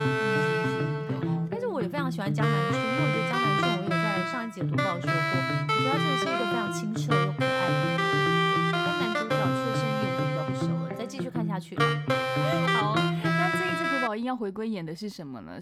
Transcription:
X:1
M:4/4
L:1/16
Q:"Swing 16ths" 1/4=102
K:Cmix
V:1 name="Tenor saxophone"
A,8- A,2 z6 | B,2 C4 G2 F2 E4 z2 | D2 E4 A2 G2 F4 z2 | B,2 C4 G4- G F3 D C- |
C12 z4 | B,2 C4 G2 F2 E4 E2 |]
V:2 name="Clean electric guitar" clef=bass
C,2 D,2 C, D,2 C, E,2 G,2 F, E,2 D, | D,2 C,2 D, E,2 D, E,2 E,2 F, z2 D, | C,2 D,2 C, D,2 C, E,2 G,2 F, E,2 D, | D,2 C,2 D, E,2 D, E,2 E,2 F, F,2 D, |
C,2 D,2 C, D,2 C, E,2 G,2 F, E,2 z | D,2 C,2 D, E,2 D, E,2 E,2 F, F,2 z |]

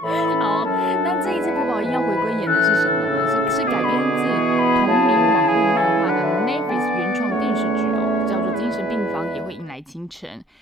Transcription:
X:1
M:4/4
L:1/16
Q:1/4=99
K:A
V:1 name="Flute"
b4 a4 g f a2 g2 b2 | f'3 z e'4 d' b d'2 c'2 b2 | a4 g4 f e f2 g2 f2 | f4 e8- e2 z2 |]
V:2 name="Oboe"
A4 A4 B4 B4 | A8 G8- | G4 G2 A2 B2 z2 d4 | c8 B6 z2 |]
V:3 name="Clarinet"
E2 C2 C2 D2 E4 E4 | C2 D2 C4 B,4 B,4 | E8 D2 z2 B,4 | C8 E6 z2 |]
V:4 name="French horn" clef=bass
E,4 F,4 G,4 E,4 | E,4 C,2 C,2 D,4 E,4 | F,2 E,2 E,4 F,2 z2 B,4 | A,8 G,6 z2 |]
V:5 name="Bassoon" clef=bass
A,,4 F,,4 E,,4 G,,4 | A,,8 B,,8 | C,8 D,6 z2 | E,,8 E,,6 z2 |]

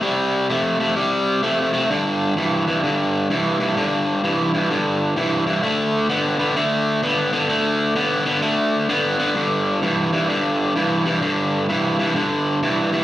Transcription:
X:1
M:4/4
L:1/8
Q:"Swing" 1/4=129
K:G
V:1 name="Overdriven electric guitar" clef=bass
[C,G,]2 [C,A,] [C,A,] [C,G,]2 [C,A,] [C,A,] | [G,,D,]2 [G,,E,] [G,,E,] [G,,D,]2 [G,,E,] [G,,E,] | [G,,D,]2 [G,,E,] [G,,E,] [G,,D,]2 [G,,E,] [G,,E,] | [D,A,]2 [D,B,] [D,B,] [D,A,]2 [D,B,] [D,B,] |
[D,A,]2 [D,B,] [D,B,] [D,A,]2 [D,B,] [D,B,] | [G,,D,]2 [G,,E,] [G,,E,] [G,,D,]2 [G,,E,] [G,,E,] | [G,,D,]2 [G,,E,] [G,,E,] [G,,D,]2 [G,,E,] [G,,E,] |]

